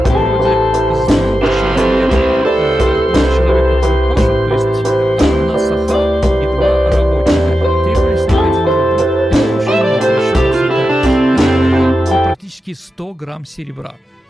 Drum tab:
HH |x-xx-xx-xx-x|x-xx-xx-xx-x|x-xx-xx-xx-x|
SD |---o-----o--|---o-----o--|---o-----o--|
BD |o-----o-o---|o-----o-o--o|o-----o-o---|